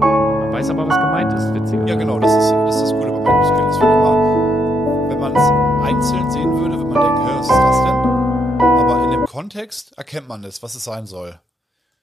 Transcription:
Already playing: D2 A3 D5 A5 D6
0.02 E4 C#5 G#5 C#6
0.62 C#4
0.90 F#5 C#6 F#6
1.18 A2
1.73 A3
2.22 E4 A4 E5 A5
2.75 C#4
3.26 G1 B4 F#5 B5
3.81 B3 A4 E5 A5
4.35 E4
4.86 D4
5.35 D2 B4 F#5 B5
5.91 B3
6.44 E4
6.95 D4 D5 A5 D6
7.49 C2 C5 G5 C6
8.04 B3
8.60 E4 B4 F#5 B5
9.22 D4

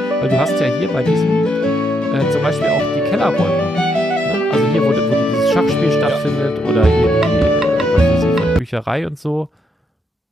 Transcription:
Already playing: G3 B3 D4 G4 B4
0.11 D5
0.30 G3 B3 D4 G4 E5
0.48 G3 B3 D4 G4 D5
0.87 B3 D4 G4 B4
1.05 A2 E3 A3 C#4 E4 A4
1.29 A4
1.43 E3 A3 C#4 B4
1.48 E4
1.62 A2 E3 A3 C#4 E4 C#5
2.02 A3 C#4 E4 C#5
2.20 D2 A2 D3 A3 D4 F#4 B4
2.43 D5
2.59 D3 A3 D4 F#4 E5
2.78 D2 A2 D3 A3 D4 F#4 D5
3.01 C#5
3.18 D3 A3 D4 F#4 B4
3.34 E3 C#5 D5
3.38 G3 B3 G4 C#5
3.59 D5
3.76 E3 G3 B3 G4 F#5
3.94 E3 G3 B3 G4 E5
4.10 F#5
4.15 E5
4.33 G3 B3 G4
4.52 A2 D3 A3 D4 E4 A4
4.74 C#5
4.92 D3 A3 D4 E4 D5
5.11 A2 E3 A3 C#4 E4 D5
5.33 C#5
5.50 A3 C#4 E4 A4
5.68 D2 A2 D3 A3 D4 F#4 D5
6.08 D3 A3 D4 F#4
6.26 D2 A2 D3 A3 D4 F#4
6.61 F#4 G4
6.65 D3 A3 D4 F#4
6.83 D2 A2 E3 A3 D4 F#4 A4, bodhran
7.03 C#5, bodhran
7.22 E3 A3 D4 D5 E5, bodhran
7.26 F#4 D5
7.33 bodhran
7.40 D2 A2 E3 A3 D4 F#4 D5, bodhran
7.61 C#5, bodhran
7.78 D4 F#4 B4, bodhran
7.82 E3 A3
7.96 A2 E3 B3 C#4 E4 C#5, bodhran
8.20 A4, bodhran
8.37 E3 B3 C#4 E4 B4, bodhran
8.47 bodhran
8.56 E4

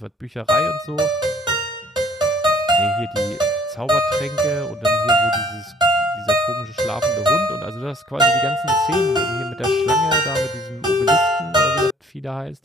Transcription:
0.49 D#5
0.98 D5
1.22 C5
1.47 A#4
1.96 C5
2.21 D5
2.44 D#5
2.69 F5
3.16 C5
3.40 D5
3.89 D#5
4.12 C5
4.38 D5
4.85 D#5
5.09 F5
5.33 G5
5.81 F5
6.29 D#5
6.78 C5
7.02 D5
7.26 D#5
8.20 A#4 F5
8.68 A4
8.92 G4
9.16 F4
9.64 G4
9.88 A4
10.11 A#4 G5
10.35 C5
10.84 G4
11.08 A4 F5
11.54 A#4 D#5
11.78 G4

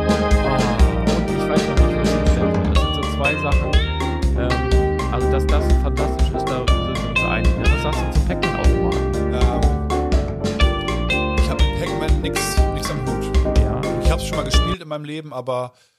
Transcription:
Already playing: D#2 D#3 G#3 C4 D#4 G#4 C5
0.09 G#3 C4 D#4 A#4, snare, closed hi-hat
0.31 G#1, kick, closed hi-hat
0.44 G#3 C4 D#4 G#4
0.58 G#4, snare, closed hi-hat
0.78 A#1 A#2 G3 A#3 D#4 G4, kick, closed hi-hat
1.07 G3 A#3 D#4 A#4, snare, closed hi-hat
1.28 G1 G3 A#3 D#4 F4 G4, closed hi-hat
1.56 snare, closed hi-hat
1.76 A#1 A#2 G#3 A#3 C4 D4 F4, kick, closed hi-hat
2.04 G#3 A#3 D4 G#4, snare, closed hi-hat
2.26 F2, kick, snare
2.41 G#3 A#3 D4 G#4
2.54 mid tom
2.65 floor tom
2.74 D#2 D#3 A#3 D4 D#4 G4 D5, kick, closed hi-hat
3.02 D2, cross-stick, closed hi-hat
3.24 F2 A#3 D4 D#4 A#4 C5, closed hi-hat
3.52 kick, cross-stick, closed hi-hat
3.63 A#3 D4 D#4 G4
3.73 D#2 D#3 C4 C#4 F4 A#4, kick, closed hi-hat
4.00 C4 C#4 F4 G4, cross-stick, closed hi-hat
4.22 C#2, kick, closed hi-hat
4.35 C4 C#4 F4 G4
4.50 G4, cross-stick, closed hi-hat
4.70 D#2 D#3 G#3 C4 D#4 G4, kick, closed hi-hat
4.99 C2, cross-stick, closed hi-hat
5.20 D2 G#3 C4 D#4 G4, closed hi-hat
5.48 kick, cross-stick, closed hi-hat
5.59 G#3 C4 D#4 F4
5.70 C2 C3 A#3 C4 E4, kick, closed hi-hat
5.97 A#3 C4 E4 G4, cross-stick, closed hi-hat
6.19 G1, kick, closed hi-hat
6.33 A#3 C4 E4 G4
6.47 cross-stick, closed hi-hat
6.67 F1 G#3 C4 D#4 F4 D5, kick, closed hi-hat
6.95 G#1, cross-stick, closed hi-hat
7.16 A#1 G#3 C4 D#4 F4 C5, closed hi-hat
7.44 kick, cross-stick, closed hi-hat
7.57 G#3 C4 D#4 F4
7.64 C2 A#4, kick, closed hi-hat
7.93 G#3 C4 D#4 F4, cross-stick, closed hi-hat
8.15 G#1, kick, closed hi-hat
8.30 G#3 C4 D#4 F4
8.43 G4, cross-stick, closed hi-hat
8.64 A#1 A#2 G#3 A#3 D4 F4, kick, closed hi-hat
8.92 C2, cross-stick, closed hi-hat
9.13 D2 G#3 A#3 D4 F4, closed hi-hat
9.41 A#1 G#5, kick, cross-stick, closed hi-hat
9.52 G#3 A#3 D4 G4
9.61 D2 D3 A3 C4 D4 F#4 F#5, kick, closed hi-hat
9.90 A3 C4 D4 F#4 F#5, cross-stick, closed hi-hat
10.12 F#1 A4 D5 E5, kick, snare
10.28 mid tom
10.40 E4 A4 D5, snare
10.60 G1 G2 G3 A#3 D4 F4 G4 D5, kick, closed hi-hat
10.88 A#1, cross-stick, closed hi-hat
11.10 D2 A#3 D4 F4 G4 C5, closed hi-hat
11.37 kick, cross-stick, closed hi-hat
11.49 A#3 D4 F4 A#4
11.59 G1 A#4, kick, closed hi-hat
11.86 A#3 D4 F4 G4, cross-stick, closed hi-hat
12.08 G1, kick, closed hi-hat
12.22 A#3 D4 F4 A#4
12.36 G4, cross-stick, closed hi-hat
12.57 G#1 G#2 G#3 C4 D#4 G4, kick, closed hi-hat
12.85 G1, cross-stick, closed hi-hat
13.06 G#1 G#3 C4 D#4 A#4, closed hi-hat
13.34 kick, cross-stick, closed hi-hat
13.45 G#3 C4 D#4 G4
13.55 G1, kick, closed hi-hat
13.83 G#3 C4 D#4 F4, cross-stick, closed hi-hat
14.05 G#1 G4 C5, kick, closed hi-hat
14.32 A#4 D#5, cross-stick, closed hi-hat
14.53 A#1 A#2 G#3 A#3 D4 F4 G#4 D5, kick, closed hi-hat

